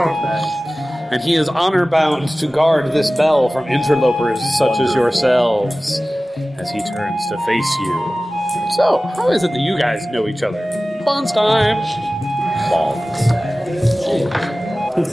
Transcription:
0.04 clean electric guitar F3, ocarina G#5
0.28 clean electric guitar D#3
0.66 clean electric guitar D#3, ocarina F#5
0.77 clean electric guitar C#3, ocarina F5
0.89 clean electric guitar D#3
1.26 clean electric guitar D#3
1.50 clean electric guitar F3
1.74 clean electric guitar C#3
1.98 clean electric guitar F3
2.22 clean electric guitar D#3
2.59 clean electric guitar D#3
2.70 clean electric guitar F3, ocarina D#5
2.96 clean electric guitar G#3
3.20 clean electric guitar F3
3.44 clean electric guitar F3, ocarina F5
3.68 clean electric guitar C#3, ocarina G#5
3.94 clean electric guitar D#3
4.18 clean electric guitar F3
4.40 clean electric guitar C#3, ocarina G#5
4.66 muted clean electric guitar stroke
4.91 clean electric guitar G#3
5.15 clean electric guitar F3, ocarina F5
5.39 clean electric guitar F3
5.63 clean electric guitar C#3, ocarina D#5
5.88 clean electric guitar D#3, ocarina C#5
6.36 clean electric guitar C#3
6.61 clean electric guitar F3, ocarina F5
6.85 clean electric guitar G#3
6.99 ocarina G#5
7.09 clean electric guitar F3
7.33 clean electric guitar F3, ocarina A#5
7.57 clean electric guitar C#3, ocarina C6
7.82 clean electric guitar D#3
7.97 ocarina A#5
8.06 clean electric guitar F3
8.31 ocarina G#5
8.55 clean electric guitar F3
8.79 muted clean electric guitar stroke
8.92 ocarina F#5
9.04 clean electric guitar F3
9.28 clean electric guitar F3, ocarina F5
9.52 clean electric guitar C#3
9.77 clean electric guitar D#3
10.01 clean electric guitar F3
10.26 clean electric guitar C#3
10.50 clean electric guitar F3, ocarina D#5
10.75 clean electric guitar G#3
11.00 clean electric guitar F3
11.24 clean electric guitar F3, ocarina F5
11.47 clean electric guitar C#3, ocarina G#5
11.72 clean electric guitar D#3
11.97 clean electric guitar F3
12.21 clean electric guitar C#3, ocarina G#5
12.46 clean electric guitar F3
12.70 muted clean electric guitar stroke
12.95 clean electric guitar F3, ocarina F5
13.19 clean electric guitar F3
13.42 clean electric guitar C#3, ocarina D#5
13.67 clean electric guitar D#3, ocarina C#5
13.91 clean electric guitar F3
14.16 clean electric guitar C#3
14.38 clean electric guitar F3, ocarina F5
14.66 clean electric guitar G#3
14.75 ocarina G#5

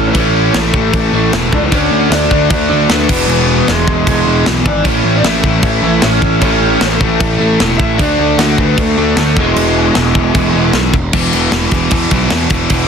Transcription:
Already playing: picked electric bass A1, overdriven electric guitar A2 E3 A3, distorted electric guitar A2 E3 A3
0.09 lead electric guitar B4
0.13 picked electric bass A1, overdriven electric guitar A2 E3 A3, kick, crash
0.18 lead electric guitar C#4 C#5
0.54 picked electric bass A1, lead electric guitar A3, snare, crash
0.58 lead electric guitar A4
0.72 picked electric bass A1, distorted electric guitar A2 E3 A3, kick
0.94 picked electric bass A1, lead electric guitar A3 A4, kick, crash
1.13 picked electric bass A1, overdriven electric guitar A2 E3 A3
1.32 picked electric bass E1, overdriven electric guitar A2 E3 A3, snare, crash
1.52 picked electric bass C#2, lead electric guitar D4 D5, kick
1.65 lead electric guitar B4
1.72 picked electric bass D2, overdriven electric guitar D3 A3 D4, lead electric guitar C#4 C#5, kick, crash
1.92 picked electric bass D2
2.10 picked electric bass D2, lead electric guitar D4 D5, snare, crash
2.30 picked electric bass D2, distorted electric guitar D3 A3 D4, kick
2.50 picked electric bass D2, lead electric guitar D4 D5, kick, crash
2.69 picked electric bass D2, overdriven electric guitar D3 A3 D4
2.89 picked electric bass D2, overdriven electric guitar D3 A3 D4, lead electric guitar B3 B4, snare, crash
3.09 picked electric bass E1, overdriven electric guitar E2 B2 E3, kick, crash
3.28 picked electric bass E1, lead electric guitar B3 B4, crash
3.67 picked electric bass E1, distorted electric guitar E2 B2 E3, lead electric guitar G#3 G#4, snare, crash
3.87 picked electric bass E1, kick
4.07 picked electric bass E1, overdriven electric guitar E2 B2 E3, lead electric guitar G#3 G#4, kick, crash
4.26 picked electric bass E1, overdriven electric guitar E2 B2 E3
4.45 picked electric bass B1, snare, crash
4.65 picked electric bass G#1, lead electric guitar D4 D5, kick
4.84 picked electric bass A1, overdriven electric guitar A2 E3 A3, lead electric guitar C#4 C#5, kick, crash
5.04 picked electric bass A1
5.17 lead electric guitar D5
5.24 picked electric bass A1, lead electric guitar E4 E5, snare, crash
5.43 picked electric bass A1, distorted electric guitar A2 E3 A3, kick
5.63 picked electric bass A1, lead electric guitar E4 E5, kick, crash
5.82 picked electric bass A1, overdriven electric guitar E3 A3
5.86 overdriven electric guitar A2
6.02 picked electric bass A1, overdriven electric guitar A2 E3 A3, lead electric guitar C#4 C#5, snare, crash
6.22 picked electric bass A1, kick
6.41 picked electric bass A1, overdriven electric guitar A2 E3 A3, lead electric guitar C#4 C#5, kick, crash
6.81 picked electric bass A1, lead electric guitar A3 A4, snare, crash
7.00 picked electric bass A1, distorted electric guitar A2 E3 A3, kick
7.20 picked electric bass A1, lead electric guitar A3 A4, kick, crash
7.39 picked electric bass A1, overdriven electric guitar A2 E3 A3
7.59 picked electric bass E1, overdriven electric guitar A2 E3 A3, snare, crash
7.78 picked electric bass A1, lead electric guitar E4 E5, kick
7.98 picked electric bass D2, overdriven electric guitar D3 A3 D4, lead electric guitar D4 D5, kick, crash
8.19 picked electric bass D2
8.38 picked electric bass D2, lead electric guitar F#4 F#5, snare, crash
8.58 picked electric bass D2, distorted electric guitar D3 A3 D4, lead electric guitar B3 B4, kick
8.78 picked electric bass D2, lead electric guitar A3 A4, kick, crash
8.97 picked electric bass D2, overdriven electric guitar D3 A3 D4
9.16 picked electric bass D2, overdriven electric guitar D3 A3 D4, lead electric guitar A3 A4, snare, crash
9.36 picked electric bass E1, overdriven electric guitar E2 B2 E3, lead electric guitar G#3 G#4, kick
9.56 picked electric bass E1, crash
9.95 picked electric bass E1, distorted electric guitar E2 B2 E3, snare, crash
10.15 picked electric bass E1, kick
10.35 picked electric bass E1, overdriven electric guitar E2 B2 E3, kick, crash
10.53 picked electric bass E1, overdriven electric guitar B2 E3
10.58 overdriven electric guitar E2
10.73 picked electric bass B1, snare, crash
10.94 picked electric bass E1, kick
11.13 picked electric bass E1, overdriven electric guitar E2 B2 E3, kick, crash
11.32 picked electric bass E1, overdriven electric guitar E2 B2 E3, crash
11.52 picked electric bass E1, overdriven electric guitar E2 B2 E3, snare, crash
11.71 picked electric bass E1, overdriven electric guitar E2 B2 E3, kick, crash
11.91 overdriven electric guitar E2 B2 E3, picked electric bass E2, kick, crash
12.11 picked electric bass B1, overdriven electric guitar E2 B2 E3, kick, crash
12.30 picked electric bass E2, overdriven electric guitar E2 B2 E3, snare, crash
12.50 picked electric bass E1, overdriven electric guitar E2 B2 E3, kick, crash
12.70 picked electric bass E1, overdriven electric guitar E2 B2 E3, kick, crash

